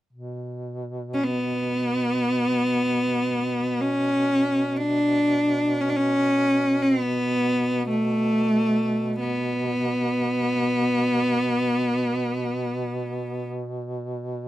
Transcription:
0.13 14.47 B2 soft
1.14 1.25 C#4 medium
1.24 3.83 B3 medium
3.81 4.78 C#4 medium
4.77 5.82 D4 medium
5.81 5.91 C#4 medium
5.90 5.98 D4 medium
5.96 6.83 C#4 medium
6.82 7.01 C4 medium
7.01 7.89 B3 medium
7.89 9.18 A3 medium
9.20 13.48 B3 medium

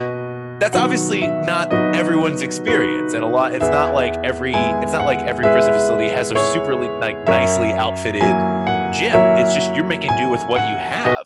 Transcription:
0.00 3.57 B2 soft
0.00 1.67 F#4 soft
0.00 1.67 B4 soft
0.00 0.77 D#5 soft
0.73 1.68 D#3 soft
0.73 1.68 F#3 soft
0.73 1.68 B3 soft
0.73 1.24 F#5 medium
1.22 1.72 E5 medium
1.71 2.64 F#3 soft
1.71 2.64 B3 soft
1.71 2.64 D#4 soft
1.71 2.66 F#4 soft
1.71 2.66 B4 soft
1.71 2.69 D#5 medium
2.67 3.58 D#4 soft
2.67 3.57 F#4 soft
2.67 3.34 B4 medium
3.60 7.24 E2 soft
3.60 5.41 G#4 soft
3.60 5.41 B4 soft
3.60 4.56 E5 medium
4.54 5.42 G#3 soft
4.54 5.42 B3 soft
4.54 5.42 E4 soft
4.54 5.01 G#5 medium
5.00 5.46 F#5 medium
5.43 6.32 G#3 soft
5.43 6.32 B3 soft
5.43 6.33 E4 soft
5.43 6.34 G#4 medium
5.43 7.24 B4 medium
5.43 6.38 E5 medium
6.35 7.23 E4 soft
6.35 7.24 G#4 medium
6.35 7.00 C#5 medium
7.27 11.01 F#2 medium
7.27 9.10 A#4 medium
7.27 9.10 C#5 medium
7.27 8.23 E5 medium
8.21 9.12 F#3 soft
8.21 9.12 A#3 soft
8.21 9.12 E4 soft
8.21 8.69 G#5 medium
8.67 9.15 F#5 medium
9.13 10.06 F#3 soft
9.13 10.06 A#3 soft
9.13 10.06 E4 soft
9.13 11.01 A#4 medium
9.13 11.01 C#5 medium
9.13 10.11 E5 medium
10.09 10.58 G#5 medium
10.56 11.06 F#5 medium
11.04 11.15 B2 medium
11.04 11.15 F#4 medium
11.04 11.15 B4 medium
11.04 11.15 D#5 medium

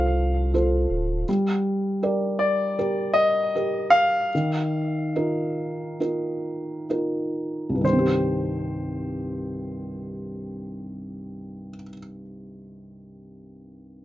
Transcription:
0.00 0.87 C2 medium
0.00 1.24 F3 medium
0.00 0.54 F4 soft
0.00 0.55 A4 soft
0.00 0.55 C5 soft
0.00 0.49 F5 medium
0.00 downlifter medium
0.54 1.26 F4 soft
0.54 1.26 A4 soft
0.54 1.26 C5 soft
0.90 1.25 D1 medium
1.29 4.29 G3 medium
2.03 2.75 G4 soft
2.03 2.76 A#4 soft
2.03 2.76 D5 soft
2.39 3.11 D5 medium
2.79 3.52 G4 soft
2.79 3.52 A#4 soft
3.14 3.95 D#5 medium
3.55 4.31 G4 soft
3.55 4.32 A#4 soft
3.90 6.84 F5 medium
4.35 7.80 D#3 soft
5.16 5.98 D#4 soft
5.16 5.98 F4 soft
5.16 5.98 A#4 soft
6.00 6.87 D#4 soft
6.00 6.87 F4 soft
6.00 6.88 A#4 soft
6.90 7.81 D#4 soft
6.90 7.82 F4 soft
6.90 7.82 A#4 soft
7.69 11.69 C2 soft
7.75 11.75 G2 soft
7.81 11.81 D#3 soft
7.81 11.84 C5 medium
7.87 11.87 G3 soft
7.93 11.92 C4 soft
7.99 11.98 G4 soft

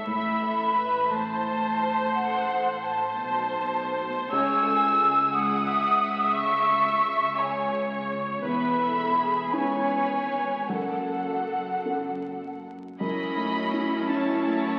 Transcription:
0.06 3.17 A1 soft
0.06 2.11 A2 soft
0.06 3.16 A2 medium
0.06 0.42 E5 medium
0.06 1.11 E5 medium
0.06 1.09 B5 medium
0.06 1.13 B5 medium
0.42 0.76 A4 soft
0.76 1.10 B4 medium
1.11 4.31 A3 soft
1.11 3.18 C5 medium
1.11 2.15 C5 medium
1.11 2.15 A5 medium
1.11 2.13 A5 medium
2.13 2.83 A4 medium
2.13 2.83 F#5 medium
2.13 2.85 F#5 medium
2.83 4.28 C5 medium
2.83 4.02 A5 medium
2.83 4.31 A5 medium
3.19 4.29 B1 medium
3.19 4.29 B2 medium
3.19 4.29 C5 medium
4.30 8.41 C#2 medium
4.30 6.33 C#2 medium
4.30 8.41 C#3 medium
4.30 4.66 C#5 medium
4.30 5.33 G#5 medium
4.30 5.36 E6 loud
4.30 5.35 E6 medium
4.65 5.00 A4 medium
5.00 5.32 G#4 soft
5.33 8.45 G#3 soft
5.33 5.67 G#4 medium
5.33 6.36 F#5 medium
5.33 6.34 D#6 medium
5.33 6.37 D#6 medium
5.68 6.00 E5 medium
6.01 7.40 E5 medium
6.35 7.37 E5 medium
6.35 7.41 C#6 medium
6.35 7.38 C#6 medium
7.38 7.74 C#5 medium
7.38 8.44 C#5 medium
7.38 7.74 G#5 medium
8.43 9.51 E1 medium
8.43 10.64 E2 soft
8.43 9.51 E2 medium
8.43 8.80 B4 medium
8.43 9.49 E5 medium
8.43 9.55 B5 medium
8.43 9.49 B5 medium
8.80 9.16 A4 medium
9.16 9.52 G#4 soft
9.53 10.66 G#1 soft
9.53 10.66 G#2 soft
9.53 10.64 C#4 soft
9.53 10.64 E4 soft
9.53 10.68 B4 medium
9.53 10.68 C#5 medium
9.53 10.70 G#5 medium
9.53 10.69 G#5 medium
10.68 12.79 F#1 soft
10.68 12.96 F#2 soft
10.68 12.79 F#2 soft
10.68 12.43 A4 soft
10.68 12.59 A4 medium
10.68 12.62 F#5 medium
11.85 12.96 C#4 soft
11.85 12.96 A4 soft
13.00 14.79 F#2 medium
13.00 14.79 C#4 medium
13.00 14.79 E4 medium
13.00 14.05 D#5 medium
13.00 14.11 B5 medium
13.00 14.05 B5 medium
13.36 13.69 A3 soft
13.36 13.69 E4 soft
13.73 14.05 C#4 soft
13.73 14.05 E4 soft
14.08 14.41 C#4 soft
14.08 14.41 E4 soft
14.08 14.79 C#5 medium
14.08 14.79 A5 medium
14.46 14.77 A3 soft
14.46 14.77 E4 soft

